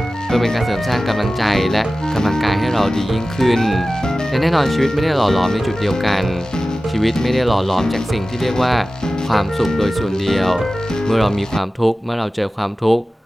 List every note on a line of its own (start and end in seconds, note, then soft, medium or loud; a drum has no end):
0.00 0.23 G2 medium
0.00 0.13 F#5 medium
0.14 0.31 A#5 medium
0.29 0.54 A#1 loud
0.29 0.51 A#3 medium
0.29 0.51 D#4 medium
0.29 0.52 G4 medium
0.29 0.43 F#5 medium
0.29 high conga medium
0.29 low timbale medium
0.29 short guiro medium
0.44 0.62 D#5 medium
0.44 short guiro medium
0.60 1.10 G#1 loud
0.60 0.75 F#5 loud
0.60 cowbell loud
0.60 high conga soft
0.60 low conga medium
0.60 long guiro medium
0.76 0.91 D#5 loud
0.76 high conga medium
0.92 1.14 C4 medium
0.92 1.14 D#4 medium
0.92 1.14 G#4 medium
0.92 1.07 A#4 medium
0.92 high conga loud
0.92 short guiro medium
1.07 1.24 D#5 medium
1.07 short guiro medium
1.22 1.48 C2 loud
1.22 1.40 F#4 medium
1.22 cowbell medium
1.22 high conga soft
1.22 low conga medium
1.22 long guiro medium
1.39 1.54 D#4 medium
1.54 1.79 D#2 loud
1.54 1.76 C4 medium
1.54 1.76 D#4 medium
1.54 1.69 F#4 medium
1.54 1.76 G#4 medium
1.54 high conga medium
1.54 low conga medium
1.54 low timbale medium
1.54 short guiro medium
1.69 short guiro medium
1.85 2.35 D#2 loud
1.85 cowbell loud
1.85 high conga soft
1.85 long guiro medium
2.01 2.15 D#4 loud
2.16 2.38 A#3 medium
2.16 3.04 D#4 loud
2.16 2.38 D#4 medium
2.16 2.38 G4 medium
2.16 high conga loud
2.16 short guiro medium
2.31 short guiro medium
2.47 2.72 G2 loud
2.47 cowbell medium
2.47 high conga soft
2.47 low conga medium
2.47 long guiro medium
2.63 high conga medium
2.78 3.04 A#1 loud
2.78 3.00 A#3 medium
2.78 3.00 D#4 medium
2.78 3.00 G4 loud
2.78 high conga medium
2.78 low timbale medium
2.78 short guiro medium
2.93 short guiro medium
3.09 3.59 G#1 loud
3.09 cowbell loud
3.09 high conga soft
3.09 low conga medium
3.09 long guiro medium
3.25 high conga medium
3.40 3.62 C4 medium
3.40 3.63 D#4 medium
3.40 3.63 G#4 medium
3.40 3.55 A#5 loud
3.40 high conga loud
3.40 short guiro medium
3.56 3.89 G#5 loud
3.56 short guiro medium
3.71 3.97 C2 loud
3.71 cowbell medium
3.71 high conga soft
3.71 low conga medium
3.71 long guiro medium
3.87 4.03 G5 loud
3.87 high conga medium
4.02 4.28 D2 loud
4.02 4.25 C4 medium
4.02 4.25 D#4 medium
4.02 4.25 G#4 medium
4.02 4.18 F5 medium
4.02 high conga medium
4.02 low conga medium
4.02 short guiro medium
4.19 4.34 D#5 medium
4.19 short guiro medium
4.34 4.84 D#2 loud
4.34 4.41 C5 loud
4.34 cowbell medium
4.34 high conga soft
4.34 long guiro medium
4.50 4.94 A#4 loud
4.65 4.87 A#3 medium
4.65 4.87 D#4 medium
4.65 4.88 G4 medium
4.65 high conga medium
4.65 short guiro medium
4.81 short guiro medium
4.97 5.22 G2 medium
4.97 5.11 A#4 medium
4.97 cowbell medium
4.97 high conga soft
4.97 low conga medium
4.97 long guiro medium
5.13 5.20 G4 medium
5.27 5.53 A#1 medium
5.27 5.50 A#3 medium
5.27 5.50 D#4 medium
5.27 5.50 G4 medium
5.27 5.57 A#4 loud
5.27 high conga medium
5.27 low timbale medium
5.27 short guiro medium
5.44 short guiro medium
5.59 6.10 G#1 loud
5.59 5.74 G#4 medium
5.59 cowbell loud
5.59 high conga soft
5.59 long guiro medium
5.76 5.83 A#4 medium
5.90 6.12 C4 medium
5.90 6.12 D#4 medium
5.90 6.12 G#4 medium
5.90 6.49 C5 medium
5.90 high conga loud
5.90 short guiro medium
6.06 high conga medium
6.06 short guiro medium
6.22 6.47 C2 medium
6.22 cowbell medium
6.22 high conga soft
6.22 low conga medium
6.22 long guiro medium
6.53 6.78 D#2 loud
6.53 6.75 C4 medium
6.53 6.75 D#4 medium
6.53 6.75 G#4 medium
6.53 high conga medium
6.53 short guiro medium
6.69 short guiro medium
6.84 7.34 D#2 loud
6.84 cowbell loud
6.84 high conga soft
6.84 long guiro medium
7.15 7.37 A#3 medium
7.15 7.37 D#4 medium
7.15 7.38 G4 medium
7.15 high conga loud
7.15 short guiro medium
7.32 short guiro medium
7.47 7.72 G2 medium
7.47 cowbell medium
7.47 high conga soft
7.47 low conga medium
7.47 long guiro medium
7.77 8.03 A#1 loud
7.77 7.99 A#3 medium
7.77 8.00 D#4 medium
7.77 8.00 G4 medium
7.77 high conga medium
7.77 short guiro medium
7.94 short guiro medium
8.09 8.59 G#1 loud
8.09 cowbell loud
8.09 high conga soft
8.09 low conga medium
8.09 long guiro medium
8.40 8.62 C4 medium
8.40 8.62 D#4 medium
8.40 8.62 G#4 medium
8.40 high conga loud
8.40 short guiro medium
8.56 high conga medium
8.56 short guiro medium
8.71 8.96 C2 medium
8.71 cowbell medium
8.71 high conga soft
8.71 low conga medium
8.71 long guiro medium
9.02 9.27 D#2 medium
9.02 9.24 C4 medium
9.02 9.24 D#4 medium
9.02 9.25 G#4 medium
9.02 high conga medium
9.02 low timbale medium
9.02 short guiro medium
9.18 short guiro medium
9.33 9.84 D#2 loud
9.33 9.40 C5 loud
9.33 cowbell loud
9.33 high conga soft
9.33 long guiro medium
9.49 9.93 A#4 loud
9.64 9.86 A#3 medium
9.64 9.87 D#4 medium
9.64 9.87 G4 medium
9.64 high conga loud
9.64 short guiro medium
9.81 high conga medium
9.81 short guiro medium
9.95 10.21 G2 medium
9.95 10.03 A#4 medium
9.95 cowbell medium
9.95 high conga soft
9.95 low conga medium
9.95 long guiro medium
10.10 10.18 G4 medium
10.26 10.53 A#1 medium
10.26 10.49 A#3 medium
10.26 10.49 D#4 medium
10.26 10.49 G4 medium
10.26 10.56 A#4 loud
10.26 high conga medium
10.26 low timbale medium
10.26 short guiro medium
10.43 short guiro medium
10.58 11.08 G#1 loud
10.58 10.73 C5 loud
10.58 cowbell loud
10.58 high conga soft
10.58 long guiro medium
10.74 10.88 A#4 medium
10.89 11.11 C4 medium
10.89 11.12 D#4 medium
10.89 11.48 G#4 medium
10.89 11.12 G#4 medium
10.89 high conga loud
10.89 short guiro medium
11.05 short guiro medium
11.21 11.46 C2 medium
11.21 cowbell medium
11.21 high conga soft
11.21 low conga medium
11.21 long guiro medium
11.52 11.58 D#2 loud
11.52 11.58 C4 medium
11.52 11.58 D#4 medium
11.52 11.58 G4 loud
11.52 high conga medium
11.52 low timbale medium
11.52 short guiro medium